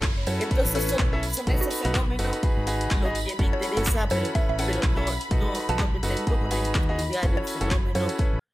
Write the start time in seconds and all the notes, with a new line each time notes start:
Already playing: F#1 B5, downlifter
0.03 kick, clap, closed hi-hat
0.27 F#2 C#4 E4 F#4 A4 C#5, open hi-hat, tambourine
0.41 closed hi-hat, tambourine
0.51 C#4 E4 A4 B4, kick, closed hi-hat, tambourine
0.65 A1
0.75 C#4 E4 A4 B4, open hi-hat, tambourine
0.89 closed hi-hat, tambourine
0.99 B1, kick, clap, closed hi-hat
1.13 C#4 E4 A4 E5
1.23 open hi-hat, tambourine
1.37 closed hi-hat, tambourine
1.47 B1 D#4 F#4 A4 B4, kick, closed hi-hat, tambourine
1.61 F#4
1.70 open hi-hat, tambourine
1.85 B1 D#4 F#4 A4 B4, closed hi-hat, tambourine
1.95 kick, clap, closed hi-hat, tambourine
2.19 F#1 D#4 F#4 A4 B4, open hi-hat, tambourine
2.33 closed hi-hat, tambourine
2.43 D#4 F#4 G#4 B4, kick, closed hi-hat, tambourine
2.57 G#1
2.67 D#4 F#4 G#4 B4, open hi-hat, tambourine
2.81 closed hi-hat, tambourine
2.90 G#1, kick, clap, closed hi-hat, tambourine
3.05 D#4 F#4 G#4 D#5
3.15 open hi-hat, tambourine
3.29 closed hi-hat, tambourine
3.39 F#1 C#4 E4 F#4 A4, kick, closed hi-hat, tambourine
3.53 C#5
3.62 open hi-hat, tambourine
3.77 F#1 C#4 E4 F#4 A4, closed hi-hat, tambourine
3.87 kick, clap, closed hi-hat, tambourine
4.10 F#2 C#4 E4 F#4 A4 C#5, open hi-hat, tambourine
4.25 closed hi-hat, tambourine
4.35 C#4 E4 A4 B4 E5, kick, closed hi-hat, tambourine
4.49 A1 E5
4.59 C#4 E4 A4 B4 F#5, open hi-hat, tambourine
4.73 closed hi-hat, tambourine
4.83 B1, kick, clap, closed hi-hat
4.97 C#4 E4 A4 E5
5.07 open hi-hat, tambourine
5.21 closed hi-hat, tambourine
5.31 B1 D#4 F#4 A4 B4, kick, closed hi-hat, tambourine
5.55 open hi-hat, tambourine
5.69 B1 D#4 F#4 A4 B4 A5, closed hi-hat, tambourine
5.78 kick, clap, closed hi-hat, tambourine
6.03 F#1 D#4 F#4 A4 B4, open hi-hat, tambourine
6.16 closed hi-hat, tambourine
6.27 D#4 F#4 G#4 B4, kick, closed hi-hat, tambourine
6.41 G#1
6.51 D#4 F#4 G#4 B4, open hi-hat, tambourine
6.64 closed hi-hat, tambourine
6.75 D#2, kick, clap, closed hi-hat
6.89 D#4 F#4 G#4 D#5
6.99 open hi-hat, tambourine
7.13 closed hi-hat, tambourine
7.23 F#1 C#4 E4 F#4 A4, kick, closed hi-hat
7.37 C#5
7.47 open hi-hat, tambourine
7.61 F#1 C#4 E4 F#4 A4, closed hi-hat, tambourine
7.71 kick, clap, closed hi-hat
7.95 F#2 C#4 E4 F#4 A4 C#5, open hi-hat, tambourine
8.09 closed hi-hat, tambourine
8.18 C#4 E4 A4 B4, kick, closed hi-hat, tambourine
8.33 A1